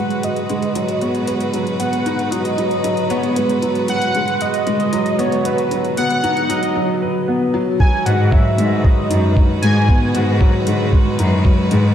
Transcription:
Already playing: G#2 F#3 G#3 F#4 B4 F#5
0.10 closed hi-hat
0.23 F#4 D#5, closed hi-hat
0.36 closed hi-hat
0.49 G#3, closed hi-hat
0.62 closed hi-hat
0.75 F#3, closed hi-hat
0.89 closed hi-hat
1.01 B3 C#5, closed hi-hat
1.15 closed hi-hat
1.27 F#4 B4, closed hi-hat
1.41 closed hi-hat
1.53 F#3, closed hi-hat
1.67 closed hi-hat
1.79 B3 F#5, closed hi-hat
1.93 closed hi-hat
2.06 D#4, closed hi-hat
2.19 closed hi-hat
2.31 F#3 D#5, closed hi-hat
2.45 closed hi-hat
2.58 F#3, closed hi-hat
2.71 closed hi-hat
2.84 F#3, closed hi-hat
2.97 closed hi-hat
3.10 B3 C#5, closed hi-hat
3.23 closed hi-hat
3.36 G#3 B4, closed hi-hat
3.49 closed hi-hat
3.62 F#3, closed hi-hat
3.75 closed hi-hat
3.88 F#3 F#5, closed hi-hat
4.02 closed hi-hat
4.15 G#3, closed hi-hat
4.28 closed hi-hat
4.41 F#4 D#5, closed hi-hat
4.54 closed hi-hat
4.67 G#3, closed hi-hat
4.80 closed hi-hat
4.93 F#3, closed hi-hat
5.06 closed hi-hat
5.19 B3 C#5, closed hi-hat
5.32 closed hi-hat
5.45 F#4 B4, closed hi-hat
5.58 closed hi-hat
5.71 F#3, closed hi-hat
5.85 closed hi-hat
5.97 B3 F#5, closed hi-hat
6.10 closed hi-hat
6.23 D#4, closed hi-hat
6.37 closed hi-hat
6.49 F#3 D#5, closed hi-hat
6.63 closed hi-hat
6.75 F#3
7.02 B4
7.28 B3
7.54 F#3
7.80 D#3 F#3 G#3 F#4 B4 G#5, kick
8.06 G#2 F#4 F#5, closed hi-hat
8.19 G#2
8.31 F#3 E5, kick
8.58 G#2 G#3, closed hi-hat
8.84 F#3 D#5, kick
9.10 F#2 D#4, closed hi-hat
9.36 F#3, kick
9.62 G#2 G#3 G#5, closed hi-hat
9.88 B3, kick
10.15 G#2 F#4, closed hi-hat
10.28 G#2
10.41 F#3, kick
10.67 G#2 G#3, closed hi-hat
10.92 G#3, kick
11.19 F#2 D#4, closed hi-hat
11.44 F#3, kick
11.71 G#2 G#3, closed hi-hat

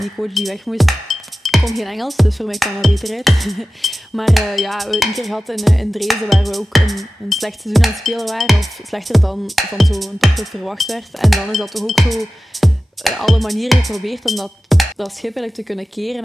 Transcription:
0.02 shaker
0.37 claves, shaker
0.45 shaker
0.80 kick, shaker
0.89 finger snap, shaker
1.10 claves
1.23 shaker
1.32 shaker
1.45 claves
1.54 finger snap, kick, claves
1.67 shaker
1.76 shaker
2.10 shaker
2.19 kick, shaker
2.54 shaker
2.62 finger snap, shaker
2.84 kick, claves
2.97 shaker
3.06 shaker
3.27 finger snap, kick, claves
3.40 shaker
3.49 shaker
3.84 claves, shaker
3.93 shaker
4.28 kick, shaker
4.37 finger snap, shaker
4.58 claves
4.71 shaker
4.80 shaker
4.93 claves
5.02 finger snap, claves
5.15 shaker
5.24 shaker
5.58 shaker
5.67 kick, shaker
6.02 shaker
6.10 finger snap, shaker
6.32 kick, claves
6.45 shaker
6.54 shaker
6.75 finger snap, kick, claves
6.88 shaker
6.97 shaker
7.32 claves, shaker
7.40 shaker
7.75 kick, shaker
7.84 finger snap, shaker
8.06 claves
8.19 shaker
8.27 shaker
8.40 claves
8.49 finger snap, kick, claves
8.62 shaker
8.71 shaker
9.06 shaker
9.14 kick, shaker
9.49 shaker
9.58 finger snap, shaker
9.80 kick, claves
9.93 shaker
10.02 shaker
10.24 finger snap, kick, claves
10.37 shaker
10.46 shaker
10.80 claves, shaker
10.89 shaker
11.24 kick, shaker
11.33 finger snap, shaker
11.54 claves
11.67 shaker
11.76 shaker
11.89 claves
11.98 finger snap, kick, claves
12.11 shaker
12.20 shaker
12.54 shaker
12.63 kick, shaker
12.98 shaker
13.06 finger snap, shaker
13.28 kick, claves
13.41 shaker
13.50 shaker
13.72 finger snap, kick, claves
13.84 shaker
13.93 shaker
14.28 claves, shaker
14.37 shaker
14.71 kick, shaker
14.80 finger snap, shaker

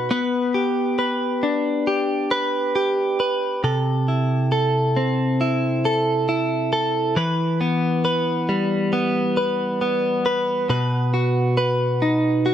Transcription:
Already playing: B2 D#4 F#4 B4
0.11 B3 B4
0.54 G4
0.99 B4
1.43 D4
1.87 G4
2.31 B4
2.75 G4
3.20 B4
3.64 C3 A4
4.08 E4
4.52 A4
4.96 C4
5.41 E4
5.85 A4
6.29 E4
6.73 A4
7.16 E3 B4
7.61 B3
8.05 B4
8.49 G3
8.93 B3
9.37 B4
9.81 B3
10.26 B4
10.69 B2 B4
11.14 F#4
11.57 B4
12.02 D#4
12.46 F#4

